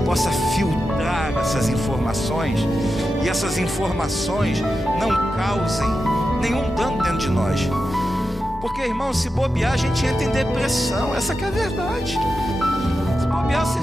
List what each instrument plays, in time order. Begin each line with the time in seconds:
Already playing: sub bass D1, double bass section D2, tuba D2, ambient pad F#3 D4 A4 D5, french horn section F#4, viola section A4 D5, violin section F#5
0.09 analog synth bass D2, synth arpeggio sound D3, trombone section D3 F#3, cello section A3, violin section A5, taiko
0.22 analog synth bass D2, synth arpeggio sound F#3
0.34 analog synth bass D3, synth arpeggio sound A3
0.46 analog synth bass D3, synth arpeggio sound A3
0.57 analog synth bass D2, synth arpeggio sound D3, french horn section D4, taiko
0.69 analog synth bass D3
0.81 analog synth bass D2, synth arpeggio sound D4
0.93 analog synth bass D2, synth arpeggio sound D3, taiko
1.05 analog synth bass D3, trombone section D3 F#3, synth arpeggio sound A3, cello section D4, french horn section F#4, violin section D6
1.17 analog synth bass D2, synth arpeggio sound F#3
1.29 analog synth bass D2, synth arpeggio sound D3, taiko
1.41 analog synth bass D3, synth arpeggio sound A3
1.52 analog synth bass D3, french horn section A4, taiko mid
1.64 analog synth bass D2, synth arpeggio sound D3, taiko low-mid
1.76 analog synth bass D2, synth arpeggio sound D4, taiko mid
1.88 analog synth bass D2, synth arpeggio sound D4, taiko low
1.99 sub bass G1, tuba G1, double bass section G2, analog synth bass G2, trombone section D3 G3, synth arpeggio sound G3, ambient pad G3 D4 G4 D5, cello section A#3, french horn section G4, viola section G4 D5, violin section G5 A#5, taiko
2.12 analog synth bass G2, synth arpeggio sound A#3
2.24 analog synth bass G3, synth arpeggio sound D4
2.36 analog synth bass G3, synth arpeggio sound D4
2.47 analog synth bass G2, synth arpeggio sound G3, french horn section A#4, taiko
2.60 analog synth bass G3
2.71 analog synth bass G2, synth arpeggio sound G4
2.83 analog synth bass G2, synth arpeggio sound G3, taiko
2.95 trombone section D3 G3, analog synth bass G3, synth arpeggio sound D4, cello section D4, violin section D6
3.07 analog synth bass G2, synth arpeggio sound A#3
3.19 analog synth bass G2, synth arpeggio sound G3, taiko
3.31 analog synth bass G3, synth arpeggio sound D4
3.42 analog synth bass G3, cello section F#4, french horn section A4, violin section F#6
3.55 analog synth bass G2, synth arpeggio sound G3, violin section G6
3.59 cello section G4
3.67 analog synth bass G2, synth arpeggio sound G4
3.75 analog synth bass G2, cello section D#4, synth arpeggio sound G4, violin section D#6
3.90 analog synth bass G2, trombone section D3 G3, synth arpeggio sound G3, cello section D4, french horn section G4, violin section D6, taiko
4.02 analog synth bass G2, synth arpeggio sound A#3
4.14 analog synth bass G3, synth arpeggio sound D4
4.26 analog synth bass G3, synth arpeggio sound D4
4.37 analog synth bass G2, synth arpeggio sound G3, cello section D4, french horn section G4, violin section D6, taiko
4.50 analog synth bass G3, violin section D#6
4.54 cello section D#4
4.62 analog synth bass G2, synth arpeggio sound G4
4.70 cello section D4, violin section D6, taiko
4.74 analog synth bass G2, synth arpeggio sound G3
4.85 trombone section D3 G3, analog synth bass G3, cello section C4, synth arpeggio sound D4, violin section C6
4.97 analog synth bass G2, synth arpeggio sound A#3
5.09 analog synth bass G2, synth arpeggio sound G3, taiko
5.21 analog synth bass G3, synth arpeggio sound D4
5.33 analog synth bass G3, cello section A#3, french horn section A#4, violin section A#5
5.45 analog synth bass G2, synth arpeggio sound G3
5.57 analog synth bass G2, synth arpeggio sound G4
5.69 analog synth bass G2, synth arpeggio sound G4
5.80 sub bass D1, analog synth bass D2, tuba D2, double bass section D2, synth arpeggio sound D3, cello section D3, trombone section D3 F#3, ambient pad F#3 D4 A4 D5, french horn section F#4, viola section A4 D5, violin section D5 F#5, taiko
5.93 analog synth bass D2, synth arpeggio sound F#3
6.05 analog synth bass D3, synth arpeggio sound A3
6.17 analog synth bass D3, synth arpeggio sound A3
6.28 analog synth bass D2, synth arpeggio sound D3, french horn section A4, taiko
6.41 analog synth bass D3
6.53 analog synth bass D2, synth arpeggio sound D4
6.64 analog synth bass D2, synth arpeggio sound D3, taiko
6.76 trombone section D3 F#3, analog synth bass D3, cello section F#3, synth arpeggio sound A3, french horn section F#4, violin section F#5
6.88 analog synth bass D2, synth arpeggio sound F#3
7.00 analog synth bass D2, synth arpeggio sound D3, taiko
7.13 analog synth bass D3, synth arpeggio sound A3
7.24 analog synth bass D3, cello section F#3, violin section F#5
7.36 analog synth bass D2, synth arpeggio sound D3
7.40 cello section A3, violin section A5
7.48 analog synth bass D2, synth arpeggio sound D4
7.56 cello section G3, synth arpeggio sound D4, violin section G5
7.60 analog synth bass D2
9.62 sub bass G1, double bass section G1, tuba G1, analog synth bass G2, cello section G2, trombone section D3 G3, synth arpeggio sound G3, viola section G3 D4, ambient pad G3 D4 A#4 D5, french horn section D4 A#4, violin section A#4 D5 G5, taiko
9.75 analog synth bass G3
9.86 analog synth bass G2, viola section G3 D4, synth arpeggio sound G4, violin section A#4 D5
9.98 analog synth bass G2, synth arpeggio sound G3, taiko
10.10 tuba G1, double bass section G1, analog synth bass G2, cello section G2, viola section G3 D4, synth arpeggio sound A#3, violin section A#4 D5
10.22 analog synth bass G3
10.34 analog synth bass G2, synth arpeggio sound G3, viola section G3 D4, violin section A#4 D5, taiko
10.46 analog synth bass G2, synth arpeggio sound G4
10.57 tuba G1, double bass section G1, analog synth bass G2, cello section G2, trombone section D3 G3, synth arpeggio sound G3, viola section G3 D4, french horn section D4 A#4, violin section A#4 D5 A#5
10.69 analog synth bass G2, synth arpeggio sound A#3
10.81 analog synth bass G3, viola section G3 D4, synth arpeggio sound D4, violin section A#4 D5
10.93 analog synth bass G2, synth arpeggio sound G3, taiko
11.04 tuba G1, double bass section G1, cello section G2, analog synth bass G3, viola section G3 D4, synth arpeggio sound D4, violin section A#4 D5
11.16 analog synth bass G2
11.28 analog synth bass G2, synth arpeggio sound G3, viola section G3 D4, violin section A#4 D5
11.40 analog synth bass G2
11.52 tuba G1, double bass section G1, analog synth bass G2, cello section G2, trombone section D3 G3, synth arpeggio sound G3, viola section G3 D4, french horn section D4 A#4, violin section A#4 D5 A5, taiko
11.64 analog synth bass G3, taiko low-mid
11.76 analog synth bass G2, viola section G3 D4, synth arpeggio sound G4, violin section A#4 D5
11.88 analog synth bass G2, synth arpeggio sound G3, taiko
12.00 double bass section G1, tuba G1, analog synth bass G2, cello section G2, viola section G3 D4, synth arpeggio sound A#3, violin section A#4 D5 G5
12.12 analog synth bass G3, taiko low-mid
12.17 violin section F#5
12.24 analog synth bass G2, synth arpeggio sound G3, viola section G3 D4, violin section A#4 D5 G5, taiko
12.36 analog synth bass G2, synth arpeggio sound G4
12.48 double bass section G1, tuba G1, analog synth bass G2, cello section G2, trombone section D3 G3, viola section G3 D4, synth arpeggio sound G3, french horn section D4 A#4, violin section A#4 D5
12.60 analog synth bass G2, synth arpeggio sound A#3
12.72 viola section G3 D4, analog synth bass G3, synth arpeggio sound D4, violin section A#4 D5
12.84 analog synth bass G2, synth arpeggio sound G3, taiko
12.95 double bass section G1, tuba G1, cello section G2, viola section G3 D4, analog synth bass G3, synth arpeggio sound D4, violin section A#4 D5, taiko low-mid
13.08 analog synth bass G2, taiko low-mid
13.19 analog synth bass G2, viola section G3 D4, synth arpeggio sound G3, violin section A#4 D5
13.31 analog synth bass G2, taiko low-mid
13.43 sub bass D1, tuba D2, analog synth bass D2, double bass section D2, cello section D2, trombone section D3 A3, synth arpeggio sound D3, viola section A3 D4, ambient pad A3 D4 A4 D5, french horn section D4 A4, violin section A4 D5 F#5, taiko
13.55 analog synth bass D3, taiko low-mid
13.67 analog synth bass D2, viola section A3 D4, synth arpeggio sound D4, violin section A4 D5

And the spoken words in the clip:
possa filtrar essas informações e essas informações não causem nenhum dano dentro de nós. Porque, irmão, se bobear, a gente entra em depressão. Essa que é a verdade. Se bobear, você